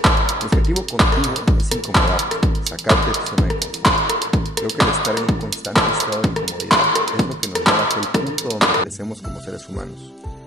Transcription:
0.05 kick loud
0.05 clap loud
0.05 closed hi-hat medium
0.17 closed hi-hat soft
0.29 closed hi-hat medium
0.41 closed hi-hat medium
0.52 kick loud
0.52 cross-stick soft
0.52 closed hi-hat medium
0.65 closed hi-hat soft
0.76 closed hi-hat loud
0.88 closed hi-hat medium
1.00 kick loud
1.00 clap loud
1.00 closed hi-hat medium
1.12 cross-stick soft
1.12 closed hi-hat soft
1.24 closed hi-hat medium
1.36 closed hi-hat medium
1.48 kick loud
1.48 closed hi-hat medium
1.60 closed hi-hat soft
1.71 cross-stick soft
1.71 closed hi-hat loud
1.84 closed hi-hat medium
1.95 kick loud
1.95 clap loud
1.95 closed hi-hat medium
2.08 closed hi-hat soft
2.19 closed hi-hat medium
2.31 cross-stick soft
2.31 closed hi-hat medium
2.43 kick loud
2.43 closed hi-hat medium
2.55 closed hi-hat soft
2.67 closed hi-hat loud
2.79 closed hi-hat medium
2.90 kick loud
2.90 cross-stick medium
2.90 clap loud
2.90 closed hi-hat medium
3.03 closed hi-hat soft
3.14 closed hi-hat medium
3.26 closed hi-hat medium
3.38 kick loud
3.38 closed hi-hat soft
3.50 cross-stick soft
3.50 closed hi-hat soft
3.62 closed hi-hat loud
3.74 closed hi-hat medium
3.86 kick loud
3.86 clap loud
3.86 closed hi-hat medium
3.98 closed hi-hat soft
4.09 cross-stick soft
4.09 closed hi-hat medium
4.22 closed hi-hat medium
4.33 kick loud
4.33 closed hi-hat medium
4.46 closed hi-hat soft
4.57 cross-stick soft
4.57 closed hi-hat loud
4.69 closed hi-hat medium
4.81 kick loud
4.81 clap loud
4.81 closed hi-hat medium
4.93 closed hi-hat soft
5.05 closed hi-hat medium
5.17 cross-stick medium
5.17 closed hi-hat medium
5.29 kick loud
5.29 closed hi-hat soft
5.41 closed hi-hat soft
5.53 closed hi-hat loud
5.65 closed hi-hat medium
5.76 kick loud
5.76 cross-stick soft
5.76 clap loud
5.76 closed hi-hat medium
5.89 closed hi-hat soft
6.00 closed hi-hat medium
6.12 closed hi-hat medium
6.24 kick loud
6.24 closed hi-hat medium
6.36 cross-stick medium
6.36 closed hi-hat soft
6.48 closed hi-hat medium
6.60 closed hi-hat medium
6.71 kick loud
6.71 clap loud
6.71 closed hi-hat medium
6.84 closed hi-hat soft
6.95 cross-stick medium
6.95 closed hi-hat medium
7.08 closed hi-hat medium
7.19 kick loud
7.19 closed hi-hat medium
7.31 closed hi-hat soft
7.43 closed hi-hat loud
7.55 cross-stick medium
7.55 closed hi-hat medium
7.67 kick loud
7.67 clap loud
7.67 closed hi-hat medium
7.79 closed hi-hat soft
7.91 closed hi-hat medium
8.03 closed hi-hat medium
8.14 kick loud
8.14 cross-stick medium
8.14 closed hi-hat medium
8.27 closed hi-hat soft
8.38 closed hi-hat medium
8.50 closed hi-hat medium
8.62 kick loud
8.62 clap loud
8.62 closed hi-hat medium
8.74 cross-stick medium
8.74 closed hi-hat soft

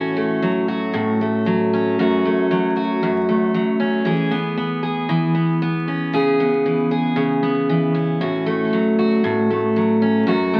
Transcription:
0.00 0.92 A2 medium
0.00 0.42 E3 medium
0.00 1.73 C#4 medium
0.00 0.68 F#4 medium
0.17 1.21 A3 medium
0.42 1.46 F#3 medium
0.68 2.00 F#4 medium
0.94 1.98 A2 medium
1.21 2.25 A3 soft
1.46 2.50 F#3 medium
1.73 3.79 C#4 medium
1.99 3.02 F#2 medium
1.99 2.75 F#4 medium
2.25 3.27 A3 medium
2.51 3.53 F#3 medium
2.77 4.06 F#4 medium
3.03 4.12 F#2 medium
3.29 4.12 A3 soft
3.54 4.05 F#3 medium
3.80 4.34 C#4 medium
4.05 5.09 E3 medium
4.05 4.82 G#4 medium
4.31 4.57 B3 medium
4.57 5.34 B3 medium
4.83 6.14 G#4 medium
5.09 6.65 E3 medium
5.35 5.62 B3 soft
5.62 6.40 B3 medium
5.88 6.43 C#4 medium
6.13 7.15 C#3 medium
6.13 6.90 G#4 medium
6.40 7.41 B3 medium
6.66 7.69 E3 soft
6.91 8.21 G#4 medium
7.16 8.26 C#3 medium
7.43 8.26 B3 soft
7.69 8.72 E3 medium
7.95 10.01 C#4 medium
8.21 9.23 A2 medium
8.21 8.98 F#4 soft
8.46 9.49 A3 medium
8.73 9.76 F#3 medium
8.99 10.27 F#4 medium
9.24 10.26 A2 medium
9.50 10.34 A3 medium
9.76 10.59 F#3 medium
10.02 10.33 C#4 medium
10.27 10.59 F#2 medium
10.27 10.59 F#4 medium
10.54 10.59 A3 medium

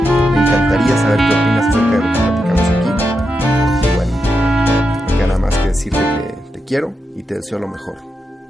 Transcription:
0.02 0.70 F1 medium
0.02 0.26 D3 medium
0.02 0.26 F3 medium
0.02 0.26 A#3 medium
0.02 0.26 D4 medium
0.02 0.26 G#4 medium
0.02 0.30 G#4 medium
0.09 0.31 F4 loud
0.33 0.78 D4 loud
0.33 0.75 F4 medium
0.46 0.57 D3 medium
0.46 0.57 F3 medium
0.46 0.57 A#3 medium
0.46 0.57 D4 medium
0.46 0.58 G#4 medium
0.74 1.16 C#4 loud
0.74 1.14 E4 medium
0.85 1.54 A1 medium
0.85 1.09 C#3 medium
0.85 1.09 E3 medium
0.85 1.10 G3 medium
0.85 1.10 A3 medium
0.85 1.09 C#4 medium
0.85 1.10 G4 medium
0.90 1.10 E4 medium
0.90 1.10 A4 medium
1.15 1.61 C#4 loud
1.15 1.57 E4 medium
1.30 1.42 C#3 medium
1.30 1.41 E3 medium
1.30 1.41 G3 medium
1.30 1.42 A3 medium
1.30 1.42 C#4 medium
1.30 1.41 E4 medium
1.30 1.42 G4 medium
1.30 1.41 A4 medium
1.56 1.73 D4 loud
1.56 1.71 F4 medium
1.70 2.38 E2 medium
1.70 1.93 C#3 medium
1.70 1.94 E3 medium
1.70 1.93 G3 medium
1.70 1.94 A3 medium
1.70 2.02 A#3 loud
1.70 2.01 C#4 medium
1.70 1.94 C#4 medium
1.70 1.94 E4 medium
1.70 1.94 G4 medium
1.70 1.94 A4 medium
2.00 2.19 C#4 medium
2.00 2.16 E4 medium
2.14 2.25 C#3 medium
2.14 2.26 E3 medium
2.14 2.25 G3 medium
2.14 2.26 A3 medium
2.14 2.44 A3 medium
2.14 2.44 C#4 medium
2.14 2.26 C#4 medium
2.14 2.26 E4 medium
2.14 2.26 G4 medium
2.14 2.26 A4 medium
2.42 2.88 F3 loud
2.42 2.85 A3 medium
2.55 2.89 D2 medium
2.55 2.78 D3 medium
2.55 2.78 F3 medium
2.55 2.78 A3 medium
2.55 2.78 C4 medium
2.55 2.78 D4 medium
2.55 2.78 F4 medium
2.55 2.78 A4 medium
2.84 3.01 G3 medium
2.84 3.01 A#3 medium
2.97 3.33 D2 medium
2.97 3.10 D3 medium
2.97 3.10 F3 medium
2.97 3.10 A3 medium
2.97 3.26 A3 medium
2.97 3.25 C4 medium
2.97 3.10 C4 medium
2.97 3.11 D4 medium
2.97 3.10 F4 loud
2.97 3.10 A4 loud
3.26 3.45 C4 medium
3.26 3.42 E4 medium
3.39 3.75 C2 medium
3.39 3.61 D3 medium
3.39 3.62 F3 medium
3.39 3.62 A3 medium
3.39 3.62 C4 medium
3.39 3.63 D4 medium
3.39 3.62 F4 medium
3.39 3.78 F4 medium
3.39 3.62 A4 medium
3.43 3.80 D4 loud
3.81 4.17 A#1 medium
3.81 3.94 D3 medium
3.81 3.94 F3 medium
3.81 3.94 A3 medium
3.81 3.94 C4 medium
3.81 3.94 D4 loud
3.81 3.94 F4 loud
3.81 3.94 A4 loud
4.10 5.48 C#4 medium
4.10 5.47 E4 medium
4.23 4.91 A1 medium
4.23 4.46 C#3 medium
4.23 4.46 E3 medium
4.23 4.46 G3 medium
4.23 4.46 A3 medium
4.23 4.46 C#4 medium
4.23 4.47 E4 medium
4.23 4.46 G4 medium
4.23 4.47 A4 medium
4.66 4.78 C#3 medium
4.66 4.78 E3 medium
4.66 4.78 G3 medium
4.66 4.78 A3 medium
4.66 4.78 C#4 loud
4.66 4.79 E4 medium
4.66 4.78 G4 medium
4.66 4.79 A4 loud
5.08 5.76 E1 medium
5.08 5.30 C#3 medium
5.08 5.30 E3 medium
5.08 5.31 G3 medium
5.08 5.30 A3 medium
5.08 5.31 C#4 medium
5.08 5.32 E4 medium
5.08 5.31 G4 medium
5.08 5.32 A4 medium
5.51 5.62 C#3 medium
5.51 5.63 E3 medium
5.51 5.62 G3 medium
5.51 5.63 A3 medium
5.51 5.63 C#4 medium
5.51 5.63 E4 medium
5.51 5.63 G4 medium
5.51 5.63 A4 medium
5.92 6.17 D2 medium
5.92 6.15 D3 medium
5.92 6.15 F3 medium
5.92 6.15 A3 medium
5.92 6.15 C4 medium
5.92 6.18 D4 medium
5.92 6.15 D4 medium
5.92 6.18 F4 medium
5.92 6.15 F4 medium
5.96 6.16 A4 medium

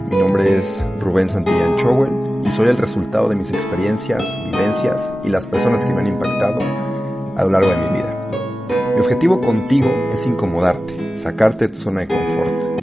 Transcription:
0.00 0.43 C#3 medium
0.00 0.10 E4 medium
0.12 0.44 B4 medium
0.46 1.42 G#3 soft
0.46 1.42 C#4 soft
0.46 1.42 A4 medium
1.46 2.43 C3 medium
1.46 2.42 G#3 soft
1.46 2.42 D#4 soft
1.46 2.42 G#4 medium
2.45 3.50 C#3 medium
2.45 3.49 G#3 soft
2.45 3.49 E4 medium
3.53 4.51 C#3 medium
3.53 4.50 A3 soft
3.53 4.50 E4 soft
3.53 4.18 A4 medium
4.19 4.52 E5 medium
4.53 5.52 D#3 medium
4.53 5.51 A3 soft
4.53 5.51 F#4 soft
4.53 5.51 D#5 medium
5.54 6.56 B2 medium
5.54 6.55 G#3 soft
5.54 6.55 D#4 soft
5.54 6.21 G#4 medium
6.24 6.58 D#5 medium
6.60 7.60 C#3 medium
6.60 7.59 G#3 soft
6.60 7.59 E4 soft
6.60 7.59 C#5 medium
7.62 8.67 A2 medium
7.62 8.66 A3 soft
7.62 8.66 C#4 soft
7.62 8.30 D#5 medium
8.33 8.68 C#5 medium
8.69 9.79 B2 medium
8.69 9.78 A3 soft
8.69 9.79 D#4 soft
8.69 9.40 B4 medium
9.43 9.80 A4 medium
9.82 10.94 E3 medium
9.82 11.69 G#4 medium
10.98 12.05 G#3 soft
10.98 12.05 E4 soft
12.10 12.80 E3 medium
12.10 12.75 B3 medium
12.10 12.76 G#4 medium
12.45 12.80 G#3 soft

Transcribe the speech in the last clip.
nombre es Rubén Santillán Chowell y soy el resultado de mis experiencias, vivencias y las personas que me han impactado a lo largo de mi vida. Mi objetivo contigo es incomodarte, sacarte de tu zona de confort.